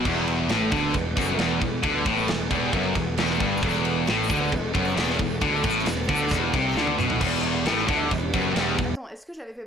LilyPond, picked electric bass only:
\new Staff \with { instrumentName = "Picked electric bass" } { \clef bass \time 4/4 \key e \minor \tempo 4 = 134 e,,4 a,,8 d,8 e,,8 fis,,8 e,,8 e,,8 | d,8 a,,8 e,,8 e,,8 fis,,8 e,,8 e,,8 g,,8 | e,,4 a,,8 d,8 e,,8 fis,,8 e,,8 e,,8 | d,8 a,,8 e,,8 d,8 e,,8 c,8 d,8 b,,8 |
e,,4 a,,8 d,8 e,,8 fis,,8 e,,8 e,,8 | }